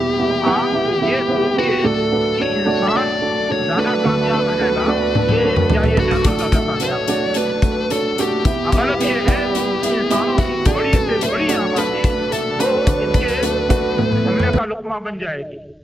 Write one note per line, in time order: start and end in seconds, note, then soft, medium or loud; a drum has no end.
0.00 1.80 E2 medium
0.00 1.80 B2 medium
0.00 1.82 E3 medium
0.00 1.82 G3 medium
0.00 0.18 B3 medium
0.00 1.82 B3 medium
0.00 0.19 E4 medium
0.00 0.19 G4 medium
0.00 1.58 G4 medium
0.00 1.82 G4 medium
0.00 0.20 E5 medium
0.18 0.38 B3 medium
0.18 0.38 E4 medium
0.18 0.39 G4 medium
0.18 0.39 E5 medium
0.46 0.66 B3 medium
0.46 0.66 E4 medium
0.46 0.66 G4 medium
0.46 0.67 F#5 loud
0.73 0.93 B3 medium
0.73 0.93 E4 medium
0.73 0.94 G4 medium
0.73 0.94 E5 medium
1.01 1.21 B3 medium
1.01 1.21 E4 medium
1.01 1.21 G4 medium
1.01 1.22 E5 medium
1.28 1.48 B3 medium
1.28 1.49 E4 medium
1.28 1.49 G4 medium
1.28 1.49 E5 medium
1.56 1.76 B3 medium
1.56 1.76 E4 medium
1.56 1.83 F#4 medium
1.56 1.77 G4 medium
1.56 1.77 B4 medium
1.83 4.00 D2 medium
1.83 4.00 A2 medium
1.83 8.41 F#3 medium
1.83 2.03 A3 medium
1.83 4.02 A3 medium
1.83 2.04 D4 medium
1.83 6.21 D4 medium
1.83 2.04 F#4 medium
1.83 8.41 A4 medium
1.83 2.41 A4 medium
1.83 2.04 D5 medium
2.10 2.31 A3 medium
2.10 2.31 D4 medium
2.10 2.31 F#4 medium
2.10 2.32 B4 medium
2.38 2.58 A3 medium
2.38 2.59 D4 medium
2.38 2.59 F#4 medium
2.38 2.88 C#5 medium
2.38 2.59 D5 medium
2.65 2.85 A3 medium
2.65 2.86 D4 medium
2.65 2.86 F#4 medium
2.65 2.86 D5 medium
2.88 2.95 E5 medium
2.93 3.13 A3 medium
2.93 3.14 D4 medium
2.93 3.14 F#4 medium
2.93 3.14 C#5 medium
2.93 3.51 D5 medium
3.21 3.41 A3 medium
3.21 3.41 D4 medium
3.21 3.41 F#4 medium
3.21 3.42 D5 medium
3.49 3.69 A3 medium
3.49 3.69 D4 medium
3.49 3.69 F#4 soft
3.49 3.79 C#5 medium
3.49 3.69 D5 medium
3.76 3.96 A3 medium
3.76 3.96 D4 medium
3.76 3.97 F#4 medium
3.76 6.05 B4 medium
3.76 3.97 D5 medium
4.04 6.21 D2 medium
4.04 6.23 D2 medium
4.04 6.21 D3 medium
4.04 4.24 A3 medium
4.04 6.23 B3 medium
4.04 4.24 D4 medium
4.04 4.24 F#4 medium
4.04 4.25 B4 medium
4.32 4.51 A3 medium
4.32 4.52 D4 medium
4.32 4.52 F#4 medium
4.32 4.53 B4 medium
4.59 4.79 A3 medium
4.59 4.79 D4 medium
4.59 4.80 F#4 medium
4.59 4.80 B4 medium
4.86 5.06 A3 medium
4.86 5.07 D4 medium
4.86 5.07 F#4 medium
4.86 5.08 D5 loud
5.14 5.34 A3 medium
5.14 5.34 D4 medium
5.14 5.35 F#4 medium
5.14 5.35 B4 medium
5.14 high tom soft
5.29 high tom soft
5.42 5.62 A3 medium
5.42 5.62 D4 medium
5.42 5.63 F#4 medium
5.42 5.63 C#5 medium
5.56 mid tom soft
5.70 5.89 A3 medium
5.70 5.90 D4 medium
5.70 5.90 F#4 medium
5.70 5.90 D5 medium
5.70 mid tom medium
5.84 mid tom medium
5.97 6.17 A3 medium
5.97 6.17 D4 medium
5.97 6.17 F#4 medium
5.97 6.27 F#4 medium
5.97 6.18 B4 medium
5.97 floor tom medium
6.11 floor tom medium
6.24 8.42 D2 medium
6.24 8.42 A2 medium
6.24 6.44 A3 medium
6.24 8.43 A3 medium
6.24 6.45 D4 medium
6.24 8.43 D4 medium
6.24 6.45 F#4 medium
6.24 6.83 A4 medium
6.24 6.45 D5 medium
6.24 kick medium
6.24 closed hi-hat medium
6.39 closed hi-hat soft
6.52 6.72 A3 medium
6.52 6.72 D4 medium
6.52 6.72 F#4 medium
6.52 6.73 E5 medium
6.52 kick medium
6.52 closed hi-hat medium
6.79 6.99 A3 medium
6.79 6.99 D4 medium
6.79 7.00 F#4 medium
6.79 7.00 B4 medium
6.79 7.38 C#5 medium
6.79 closed hi-hat medium
7.07 7.27 A3 medium
7.07 7.27 D4 medium
7.07 7.28 F#4 medium
7.07 7.28 D5 medium
7.07 closed hi-hat medium
7.34 7.54 A3 medium
7.34 7.55 D4 medium
7.34 7.55 F#4 medium
7.34 7.92 B4 medium
7.34 7.56 D5 medium
7.34 closed hi-hat medium
7.62 7.82 A3 medium
7.62 7.83 D4 medium
7.62 7.83 F#4 medium
7.62 7.83 B4 medium
7.62 kick medium
7.62 closed hi-hat medium
7.89 8.09 A3 medium
7.89 8.10 D4 soft
7.89 8.10 F#4 medium
7.89 8.19 A4 medium
7.89 8.11 C#5 medium
7.89 closed hi-hat medium
8.18 8.37 A3 medium
8.18 8.38 D4 medium
8.18 8.38 F#4 medium
8.18 10.46 G4 medium
8.18 8.38 A4 medium
8.18 closed hi-hat medium
8.45 10.62 E2 medium
8.45 10.62 B2 medium
8.45 10.63 G3 medium
8.45 8.65 B3 medium
8.45 10.64 B3 medium
8.45 10.64 E4 medium
8.45 8.65 E4 medium
8.45 8.65 G4 medium
8.45 10.64 B4 medium
8.45 8.66 E5 medium
8.45 kick loud
8.45 closed hi-hat medium
8.72 8.92 B3 medium
8.72 8.93 E4 medium
8.72 8.93 G4 medium
8.72 8.93 E5 medium
8.72 kick medium
8.72 closed hi-hat medium
8.99 9.20 B3 medium
8.99 9.20 E4 medium
8.99 9.20 G4 medium
8.99 9.21 B4 medium
8.99 closed hi-hat medium
9.26 9.47 B3 loud
9.26 9.48 E4 medium
9.26 9.48 G4 medium
9.26 9.48 D5 loud
9.26 kick medium
9.26 closed hi-hat medium
9.55 9.75 B3 medium
9.55 9.75 E4 medium
9.55 9.76 G4 medium
9.55 9.76 G5 medium
9.55 closed hi-hat medium
9.82 10.02 B3 medium
9.82 10.02 E4 medium
9.82 10.03 G4 medium
9.82 10.03 E5 medium
9.82 closed hi-hat medium
10.09 10.30 B3 medium
10.09 10.30 E4 medium
10.09 10.31 G4 medium
10.09 10.31 E5 medium
10.09 closed hi-hat medium
10.36 10.57 B3 medium
10.36 10.57 E4 medium
10.36 10.65 F#4 medium
10.36 10.58 G4 medium
10.36 10.58 E5 medium
10.36 kick medium
10.36 closed hi-hat soft
10.65 12.83 D2 medium
10.65 12.83 A2 medium
10.65 12.85 F#3 medium
10.65 10.85 A3 medium
10.65 12.85 A3 medium
10.65 10.86 D4 medium
10.65 13.94 D4 medium
10.65 10.86 F#4 medium
10.65 14.59 A4 medium
10.65 11.10 A4 medium
10.65 10.86 D5 medium
10.65 kick medium
10.65 closed hi-hat medium
10.93 11.13 A3 medium
10.93 11.13 D4 medium
10.93 11.14 F#4 medium
10.93 11.14 B4 medium
10.93 kick medium
10.93 closed hi-hat medium
11.10 11.23 G4 medium
11.20 11.40 A3 medium
11.20 11.41 D4 medium
11.20 11.41 F#4 medium
11.20 11.79 C#5 medium
11.20 11.41 E5 medium
11.20 closed hi-hat medium
11.48 11.68 A3 medium
11.48 11.68 D4 medium
11.48 11.69 F#4 medium
11.48 11.69 D5 medium
11.48 closed hi-hat medium
11.76 11.96 A3 medium
11.76 11.96 D4 medium
11.76 11.97 F#4 medium
11.76 11.97 A4 medium
11.76 12.33 B4 medium
11.76 closed hi-hat medium
12.03 12.23 A3 medium
12.03 12.24 D4 medium
12.03 12.24 F#4 medium
12.03 12.24 B4 medium
12.03 kick medium
12.03 closed hi-hat medium
12.30 12.51 A3 medium
12.30 12.51 D4 medium
12.30 12.51 F#4 medium
12.30 12.60 A4 medium
12.30 12.52 E5 medium
12.30 closed hi-hat medium
12.58 12.79 A3 medium
12.58 12.79 D4 medium
12.58 12.79 F#4 medium
12.58 12.80 B4 medium
12.58 14.59 B4 medium
12.58 closed hi-hat medium
12.86 13.96 D2 medium
12.86 13.94 D2 medium
12.86 13.94 D3 medium
12.86 13.96 F#3 medium
12.86 13.06 A3 medium
12.86 14.59 B3 medium
12.86 13.07 D4 medium
12.86 13.07 F#4 medium
12.86 13.07 B4 medium
12.86 kick loud
12.86 closed hi-hat medium
13.14 13.34 A3 medium
13.14 13.34 D4 medium
13.14 13.35 F#4 medium
13.14 13.35 B4 medium
13.14 kick medium
13.14 closed hi-hat medium
13.28 closed hi-hat soft
13.41 13.61 A3 medium
13.41 13.62 D4 medium
13.41 13.62 F#4 medium
13.41 13.62 B4 medium
13.41 closed hi-hat medium
13.69 13.89 A3 loud
13.69 13.89 D4 medium
13.69 13.90 F#4 medium
13.69 13.90 B4 loud
13.69 kick medium
13.69 closed hi-hat medium
13.96 14.59 A2 medium
13.96 14.59 E3 medium
13.96 14.16 A3 medium
13.96 14.59 A3 medium
13.96 14.17 B3 medium
13.96 14.17 E4 medium
13.96 14.18 B4 medium
13.96 high tom soft
14.12 high tom soft
14.24 14.44 A3 medium
14.24 14.45 B3 medium
14.24 14.45 E4 medium
14.24 14.45 C#5 medium
14.39 mid tom soft
14.52 14.59 A3 medium
14.52 14.59 B3 medium
14.52 14.59 E4 medium
14.52 14.59 B4 medium
14.52 mid tom medium